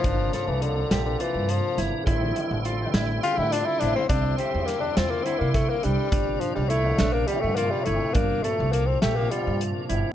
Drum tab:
HH |xxxxxxx|xxxxxxx|xxxxxxx|xxxxxxx|
SD |-o-o--o|---o---|--oo-o-|---o---|
BD |o------|o------|o----o-|o------|

HH |xxxxxxx|
SD |---o---|
BD |o------|